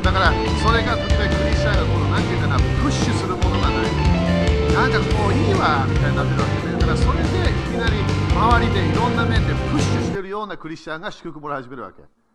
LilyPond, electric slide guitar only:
\new Staff \with { instrumentName = "Electric slide guitar" } { \time 4/4 \key d \dorian \tempo 4 = 142 \tuplet 3/2 { r8 b''8 a''8 b''8 a''8 e''8 d''8 d''4~ } d''4~ | d''8 r2. r8 | \tuplet 3/2 { r8 b''8 a''8 b''8 a''8 e''8 d''8 a'4~ } a'4 | r1 |
r1 | r1 | }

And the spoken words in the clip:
だから、それが時々クリスチャンがこの、なんていうかな、プッシュするものがないの。なんかもういいわみたいになってるわけね。だからそれでいきなり周りでいろんな面でプッシュしてるようなクリスチャンが祝福もらい始めるわけ。